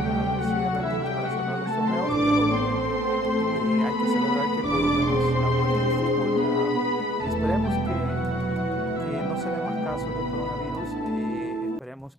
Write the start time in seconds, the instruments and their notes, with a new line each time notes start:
Already playing: double bass section D2, french horn section C3 A4, cello section G3, violin section G4, viola section A4
0.00 viola section A3, oboe G5, violin section G5
0.20 viola section C4
0.39 cello section F#3, viola section A3, violin section F#4 F#5, oboe F#5
0.62 viola section F#3
0.81 viola section D3, cello section E3, violin section E4 E5, oboe E5
1.01 viola section F#3, cello section G3, violin section G4 G5, oboe G5
1.24 cello section F#3, viola section A3, violin section F#4 F#5, oboe F#5
1.46 viola section C4
1.66 cello section A3, viola section A3, violin section A4 A5, oboe A5
1.87 viola section F#3, cello section C4, violin section C5 C6, oboe C6
2.08 double bass section A1, viola section E3 A4, french horn section A3, cello section D4, violin section D5 D6, oboe D6
2.32 viola section A3
2.52 viola section B3, cello section C4, violin section C5 C6, oboe C6
2.76 viola section C4
2.97 viola section B3
3.17 viola section A3
3.39 viola section E3
3.60 viola section A3
3.78 cello section B3, viola section B3, violin section B4 B5, oboe B5
4.02 viola section C4
4.24 viola section B3
4.45 viola section A3
4.64 double bass section E1, viola section E3 G#4, french horn section D4 G#4, cello section D4, violin section D5 D6, oboe D6
4.87 viola section G#3
5.06 viola section B3, cello section C4, violin section C5 C6, oboe C6
5.30 viola section D4
5.52 viola section B3
5.73 viola section G#3
5.93 viola section E3
6.14 viola section G#3
6.34 cello section B3, viola section B3, violin section B4 B5, oboe B5
6.57 viola section D4
6.78 viola section B3
7.01 viola section G#3
7.19 double bass section E1, french horn section C3 B4, viola section E3 E4, cello section A3, violin section A4 A5, oboe A5
7.43 viola section A3
7.64 cello section G3, viola section B3, violin section G4 G5, oboe G5
7.86 cello section E3, viola section C4, violin section E4 E5, oboe E5
8.06 cello section F#3, viola section B3, violin section F#4 F#5, oboe F#5
8.31 viola section A3
8.53 viola section E3
8.75 viola section A3
8.96 cello section E3, viola section B3, violin section E4 E5, oboe E5
9.19 cello section G3, viola section C4, violin section G4 G5, oboe G5
9.41 cello section F#3, viola section B3, violin section F#4 F#5, oboe F#5
9.64 cello section G3, viola section A3, violin section G4 G5, oboe G5
9.86 double bass section A1, viola section E3, cello section B3, violin section B4 B5, oboe B5
10.11 viola section A3
10.34 viola section B3
10.58 viola section C4
10.79 cello section A3, viola section B3, french horn section D4, violin section A4 A5, oboe A5
11.04 viola section A3
11.26 viola section E3, french horn section E4
11.48 viola section A3
11.71 viola section B3, french horn section D4